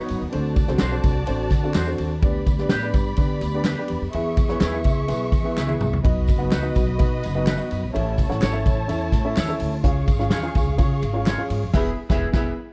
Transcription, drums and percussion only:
0.08 ride, tambourine
0.32 ride
0.56 kick, ride, tambourine
0.67 snare
0.78 snare, clap, ride, tambourine
1.03 kick, ride, tambourine
1.26 ride, tambourine
1.50 kick, snare, ride, tambourine
1.74 snare, clap, ride, tambourine
1.98 ride, tambourine
2.23 kick, ride, tambourine
2.47 kick, ride, tambourine
2.58 snare
2.69 snare, clap, ride, tambourine
2.94 kick, ride, tambourine
3.17 kick, ride, tambourine
3.41 snare, ride, tambourine
3.64 snare, clap, ride, tambourine
3.88 ride
4.13 ride
4.37 kick, ride, tambourine
4.49 snare
4.61 snare, clap, ride, tambourine
4.84 kick, ride, tambourine
5.08 ride, tambourine
5.32 kick, ride, tambourine
5.57 snare, clap, tambourine
5.69 high tom
5.81 mid tom, tambourine
5.93 floor tom
6.05 kick, ride
6.28 kick, ride, tambourine, muted conga
6.52 snare, clap, ride, tambourine, high conga
6.75 kick, ride, tambourine, muted conga, low conga
6.87 low conga
6.99 kick, ride, tambourine, muted conga
7.23 ride, tambourine
7.47 snare, clap, ride, tambourine, high conga
7.59 high conga
7.71 ride, tambourine
7.95 ride, tambourine
8.18 kick, ride, tambourine, muted conga
8.31 snare
8.41 snare, clap, ride, tambourine, high conga
8.66 kick, ride, tambourine, muted conga, low conga
8.89 ride, tambourine
9.12 kick, snare, ride, tambourine
9.37 snare, clap, ride, tambourine, high conga
9.48 high conga
9.60 open hi-hat, ride, tambourine
9.84 kick, hi-hat pedal, ride, tambourine
10.07 kick, ride, tambourine, muted conga
10.20 snare
10.31 snare, clap, ride, tambourine, high conga
10.55 kick, ride, tambourine, muted conga, low conga
10.67 low conga
10.78 kick, ride, tambourine, muted conga
11.02 ride, tambourine
11.27 snare, clap, ride, tambourine, high conga
11.38 high conga
11.50 open hi-hat, ride, tambourine
11.73 kick, snare, crash
12.10 kick, snare
12.34 kick, snare

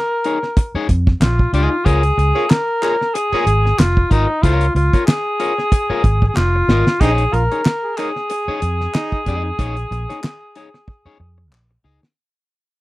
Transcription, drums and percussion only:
0.24 closed hi-hat
0.43 snare
0.57 kick, closed hi-hat
0.89 kick, closed hi-hat
1.07 kick, snare
1.21 snare, clap, closed hi-hat
1.39 kick
1.54 closed hi-hat
1.86 kick, closed hi-hat
2.03 closed hi-hat
2.19 closed hi-hat
2.50 snare, clap, closed hi-hat
2.83 clap, closed hi-hat
3.01 snare
3.15 closed hi-hat
3.47 closed hi-hat
3.66 snare
3.79 snare, clap, closed hi-hat
3.97 kick
4.11 kick, closed hi-hat
4.43 kick, closed hi-hat
4.61 closed hi-hat
4.76 closed hi-hat
4.93 kick, snare, closed hi-hat
5.08 snare, clap, closed hi-hat
5.40 closed hi-hat
5.58 snare
5.72 kick, closed hi-hat
6.04 kick, closed hi-hat
6.22 kick
6.37 snare, clap
6.69 snare
6.87 snare
7.01 kick, closed hi-hat
7.18 closed hi-hat
7.34 closed hi-hat
7.52 closed hi-hat
7.65 snare, clap, closed hi-hat
7.97 clap, closed hi-hat
8.16 snare
8.30 closed hi-hat
8.62 closed hi-hat
8.81 snare
8.94 snare, clap, closed hi-hat
9.12 kick
9.26 kick, closed hi-hat
9.59 kick, closed hi-hat
9.77 closed hi-hat
9.92 closed hi-hat
10.10 snare, closed hi-hat
10.23 snare, clap, closed hi-hat
10.55 closed hi-hat
10.74 snare
10.88 kick
11.52 clap
12.03 snare

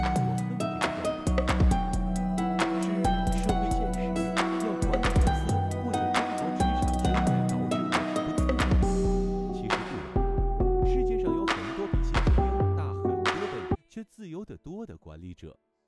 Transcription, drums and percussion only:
0.05 clap
0.16 closed hi-hat
0.38 closed hi-hat
0.60 closed hi-hat
0.82 clap, closed hi-hat
1.05 closed hi-hat
1.27 closed hi-hat
1.38 cross-stick
1.49 clap, closed hi-hat
1.60 kick
1.71 closed hi-hat
1.93 closed hi-hat
2.16 closed hi-hat
2.38 closed hi-hat
2.60 clap, closed hi-hat
2.83 closed hi-hat
3.05 closed hi-hat
3.27 closed hi-hat
3.32 closed hi-hat
3.38 closed hi-hat
3.43 closed hi-hat
3.49 closed hi-hat
3.71 closed hi-hat
3.94 closed hi-hat
4.16 open hi-hat
4.38 clap, closed hi-hat
4.60 closed hi-hat
4.82 closed hi-hat
4.93 cross-stick
5.05 clap, closed hi-hat
5.10 closed hi-hat
5.16 kick, closed hi-hat
5.21 closed hi-hat
5.27 closed hi-hat
5.49 closed hi-hat
5.71 closed hi-hat
5.94 closed hi-hat
6.16 clap, closed hi-hat
6.38 closed hi-hat
6.60 closed hi-hat
6.82 closed hi-hat
6.88 closed hi-hat
6.94 closed hi-hat
6.99 closed hi-hat
7.05 closed hi-hat
7.16 clap
7.27 closed hi-hat
7.49 closed hi-hat
7.71 closed hi-hat
7.94 clap, closed hi-hat
8.16 closed hi-hat
8.38 closed hi-hat
8.49 cross-stick
8.60 clap, closed hi-hat
8.71 kick
8.83 crash
9.71 clap
11.49 clap
12.16 clap
12.27 kick
13.27 clap

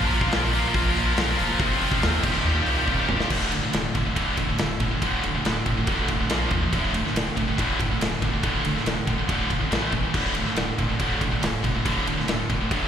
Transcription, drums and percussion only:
0.11 open hi-hat
0.21 kick
0.32 snare, open hi-hat
0.53 open hi-hat
0.74 kick, open hi-hat
0.96 open hi-hat
1.17 snare, open hi-hat
1.39 open hi-hat
1.60 kick, open hi-hat
1.81 open hi-hat
1.92 kick
2.02 snare, open hi-hat
2.23 kick, crash
2.66 open hi-hat
2.88 kick
3.09 mid tom
3.20 snare
3.30 kick, crash
3.52 ride
3.73 snare, ride
3.95 kick, ride
4.16 kick, ride
4.37 kick, ride
4.58 snare, ride
4.80 kick, ride
5.02 kick, ride
5.24 ride
5.45 snare, ride
5.66 kick, ride
5.87 kick, ride
6.08 kick, ride
6.30 snare, ride
6.51 kick, ride
6.73 kick, ride
6.94 ride
7.07 snare
7.16 snare, ride
7.37 kick, ride
7.58 kick, ride
7.80 kick, ride
8.01 snare, ride
8.22 kick, ride
8.43 kick, ride
8.65 ride
8.77 snare
8.86 snare, ride
9.07 kick, ride
9.29 kick, ride
9.50 kick, ride
9.72 snare, ride
9.92 kick, ride
10.14 kick, crash
10.35 ride
10.47 snare
10.56 snare, ride
10.78 kick, ride
11.00 kick, ride
11.21 kick, ride
11.43 snare, ride
11.64 kick, ride
11.86 kick, ride
12.07 ride
12.20 snare
12.28 snare, ride
12.50 kick, ride
12.71 kick, ride

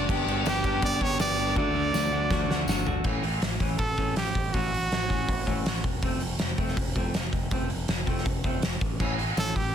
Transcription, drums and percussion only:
0.09 kick, crash
0.28 crash
0.46 snare, tambourine, crash
0.64 kick, crash
0.82 kick, crash
1.01 kick, crash
1.19 snare, tambourine, crash
1.37 crash
1.56 kick, high tom
1.94 snare, tambourine
2.31 kick, snare
2.51 snare
2.68 snare, tambourine
2.87 floor tom
3.04 kick, crash
3.23 open hi-hat
3.42 snare, open hi-hat
3.60 kick, open hi-hat
3.78 kick, open hi-hat
3.98 kick, open hi-hat
4.16 snare, open hi-hat
4.27 snare
4.35 kick
4.54 kick, open hi-hat
4.74 open hi-hat
4.92 snare, open hi-hat
5.10 kick, open hi-hat
5.29 kick, open hi-hat
5.47 kick, open hi-hat
5.66 snare, open hi-hat
5.76 snare
5.84 kick, open hi-hat
6.02 kick, open hi-hat
6.20 open hi-hat
6.39 snare, open hi-hat
6.58 kick, open hi-hat
6.68 snare
6.77 kick, open hi-hat
6.96 kick, open hi-hat
7.14 snare, open hi-hat
7.33 kick, open hi-hat
7.51 kick, open hi-hat
7.70 open hi-hat
7.88 snare, open hi-hat
8.07 kick, open hi-hat
8.18 snare
8.26 kick, open hi-hat
8.44 kick, open hi-hat
8.62 snare, open hi-hat
8.81 kick, open hi-hat
9.00 kick, crash
9.19 open hi-hat
9.37 snare, open hi-hat, tambourine
9.56 kick, open hi-hat

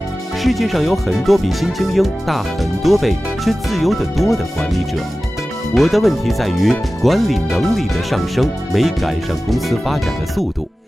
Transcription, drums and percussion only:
0.07 closed hi-hat
0.20 open hi-hat
0.32 closed hi-hat
0.46 kick, snare, muted conga
0.59 closed hi-hat, muted conga
0.71 open hi-hat, low conga
0.86 closed hi-hat
0.98 kick, closed hi-hat, muted conga, high conga
1.12 snare, closed hi-hat, muted conga
1.25 open hi-hat, high conga
1.38 closed hi-hat, high conga
1.51 kick, snare, high conga
1.64 closed hi-hat, muted conga, high conga
1.79 open hi-hat
1.91 closed hi-hat, low conga
2.04 kick, closed hi-hat, muted conga
2.19 closed hi-hat, muted conga
2.32 open hi-hat
2.45 closed hi-hat
2.58 kick, snare, muted conga
2.73 closed hi-hat
2.84 open hi-hat, low conga
2.99 closed hi-hat
3.11 kick, closed hi-hat, muted conga, high conga
3.25 snare, closed hi-hat, muted conga
3.38 open hi-hat, high conga
3.51 closed hi-hat, high conga
3.64 kick, snare, muted conga, high conga
3.77 closed hi-hat, high conga
3.92 open hi-hat
4.04 closed hi-hat, low conga
4.17 kick, closed hi-hat, muted conga
4.33 closed hi-hat
4.45 open hi-hat
4.58 closed hi-hat
4.71 kick, snare, muted conga
4.84 closed hi-hat, muted conga
4.96 open hi-hat, low conga
5.12 closed hi-hat
5.23 kick, closed hi-hat, muted conga, high conga
5.37 closed hi-hat
5.51 open hi-hat, high conga
5.63 closed hi-hat, high conga
5.77 kick, snare, muted conga, high conga
5.90 closed hi-hat, high conga
6.04 open hi-hat
6.17 closed hi-hat, low conga
6.30 kick, closed hi-hat, muted conga
6.43 closed hi-hat, muted conga
6.57 open hi-hat
6.71 closed hi-hat
6.83 kick, snare, muted conga
6.96 closed hi-hat, muted conga
7.09 open hi-hat, low conga
7.24 closed hi-hat
7.36 kick, closed hi-hat, high conga
7.50 snare, closed hi-hat, muted conga
7.62 open hi-hat, high conga
7.76 closed hi-hat, high conga
7.89 kick, snare, high conga
8.03 closed hi-hat, muted conga, high conga
8.17 open hi-hat
8.29 closed hi-hat, low conga
8.43 kick, closed hi-hat
8.57 closed hi-hat, muted conga
8.70 open hi-hat
8.83 closed hi-hat
8.96 kick, snare, muted conga
9.11 closed hi-hat
9.22 open hi-hat, low conga
9.37 closed hi-hat
9.49 kick, snare, muted conga, high conga
9.64 snare, muted conga
9.76 high conga
9.89 high conga
10.02 kick, mid tom, high conga
10.16 mid tom, muted conga, high conga
10.29 floor tom

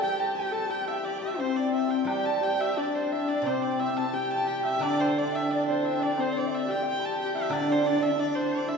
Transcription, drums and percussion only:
0.02 low woodblock
0.70 high woodblock
1.39 low woodblock
2.07 high woodblock
3.44 high woodblock
4.81 high woodblock
6.17 high woodblock
7.51 high woodblock

